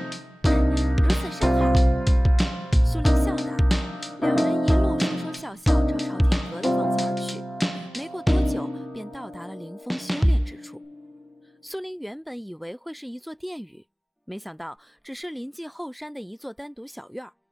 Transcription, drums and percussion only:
0.12 closed hi-hat
0.44 kick, closed hi-hat
0.77 closed hi-hat
0.98 kick
1.10 snare, closed hi-hat
1.41 closed hi-hat
1.75 kick, closed hi-hat
2.07 kick, closed hi-hat
2.25 kick
2.39 snare, closed hi-hat
2.73 kick, closed hi-hat
3.05 kick, closed hi-hat
3.38 closed hi-hat
3.59 kick
3.71 snare, closed hi-hat
4.03 closed hi-hat
4.38 closed hi-hat
4.68 kick, closed hi-hat
5.00 snare, closed hi-hat
5.34 closed hi-hat
5.66 kick, closed hi-hat
5.99 closed hi-hat
6.20 kick
6.32 snare, closed hi-hat
6.63 closed hi-hat
6.99 closed hi-hat
7.17 closed hi-hat
7.29 closed hi-hat
7.61 snare, closed hi-hat
7.95 closed hi-hat
8.27 kick, snare
9.90 snare
10.10 snare
10.22 kick

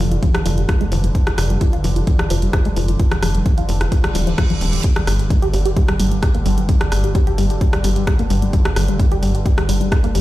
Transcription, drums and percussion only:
0.12 closed hi-hat
0.23 kick, closed hi-hat
0.35 cross-stick, closed hi-hat
0.46 open hi-hat
0.58 closed hi-hat
0.69 kick, cross-stick, closed hi-hat
0.81 closed hi-hat
0.92 open hi-hat
1.04 closed hi-hat
1.15 kick, closed hi-hat
1.27 cross-stick, closed hi-hat
1.38 cross-stick, open hi-hat
1.50 closed hi-hat
1.61 kick, closed hi-hat
1.73 closed hi-hat
1.84 open hi-hat
1.96 closed hi-hat
2.07 kick, closed hi-hat
2.19 cross-stick, closed hi-hat
2.30 open hi-hat
2.42 closed hi-hat
2.53 kick, cross-stick, closed hi-hat
2.65 closed hi-hat
2.76 open hi-hat
2.88 closed hi-hat
3.00 kick, closed hi-hat
3.12 cross-stick, closed hi-hat
3.23 cross-stick, open hi-hat
3.35 closed hi-hat
3.46 kick, closed hi-hat
3.58 closed hi-hat
3.69 open hi-hat
3.81 cross-stick, closed hi-hat
3.92 kick, closed hi-hat
4.04 cross-stick, closed hi-hat
4.15 open hi-hat
4.27 closed hi-hat
4.38 kick, cross-stick, closed hi-hat
4.50 closed hi-hat
4.61 open hi-hat
4.73 closed hi-hat
4.84 kick, closed hi-hat
4.96 cross-stick, closed hi-hat
5.07 cross-stick, open hi-hat
5.19 closed hi-hat
5.30 kick, closed hi-hat
5.42 closed hi-hat
5.54 open hi-hat
5.66 closed hi-hat
5.77 kick, closed hi-hat
5.88 cross-stick, closed hi-hat
6.00 open hi-hat
6.12 closed hi-hat
6.23 kick, cross-stick, closed hi-hat
6.35 closed hi-hat
6.46 open hi-hat
6.58 closed hi-hat
6.69 kick, closed hi-hat
6.81 cross-stick, closed hi-hat
6.92 cross-stick, open hi-hat
7.04 closed hi-hat
7.15 kick, closed hi-hat
7.27 closed hi-hat
7.38 open hi-hat
7.50 closed hi-hat
7.61 kick, closed hi-hat
7.73 cross-stick, closed hi-hat
7.84 open hi-hat
7.96 closed hi-hat
8.07 kick, cross-stick, closed hi-hat
8.19 closed hi-hat
8.30 open hi-hat
8.42 closed hi-hat
8.53 kick, closed hi-hat
8.65 cross-stick, closed hi-hat
8.76 cross-stick, open hi-hat
8.88 closed hi-hat
8.99 kick, closed hi-hat
9.12 closed hi-hat
9.23 open hi-hat
9.35 closed hi-hat
9.46 kick, closed hi-hat
9.58 cross-stick, closed hi-hat
9.69 open hi-hat
9.81 closed hi-hat
9.92 kick, cross-stick, closed hi-hat
10.04 closed hi-hat
10.15 open hi-hat

